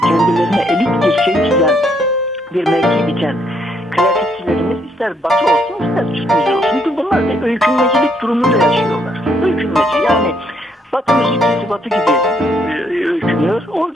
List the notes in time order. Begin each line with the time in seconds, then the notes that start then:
0.02 A#2 D3 F3 C6
0.19 A#5
0.36 A5
0.53 G5
0.69 F5
0.85 A#2 D3 F3 A#4
1.01 D5
1.18 F5
1.34 F2 D#3 A3 D#5
1.51 C5
1.68 D5
1.83 C#5
2.00 C5
2.66 G4 G5
2.82 A#2 D3 F3 F4 A#4 D5 F5
3.98 C5 F5 A5 C6
4.15 A4 D#5 F5 A5
4.47 F2 D#3 A3
5.30 D5 F5 A#5 D6
5.47 A#4 D5 F5 A#5
5.79 A#2 D3 F3
6.29 A#4 D5 F5 A#5
6.46 G4 G5
6.62 A4 D#5 F5 A5
7.11 F2 D#3 A3
7.61 D#5 A5 C6 D#6
7.78 C5 F5 A5 C6
7.94 D5 F5 A#5 D6
8.43 A#2 D3 F3 C5 C6
8.60 A#4 D5 F5 A#5
8.76 A4 A5
9.26 F2 D#3 A3
9.76 D#5 A5 C6 D#6
9.92 D5 D6
10.04 B5
10.09 F2 D#3 A3 C5 F5 A5 C6
11.07 A#2 D3 F3 D5 F5 A#5 D6
11.24 C5 C6
11.41 A#4 D5 F5 A#5
11.91 A4 D#5 F5 A5
12.07 C5 F5 A5 C6
12.23 A4 D#5 F5 A5
12.39 F2 D#3 A3
13.22 A#2 D3 F3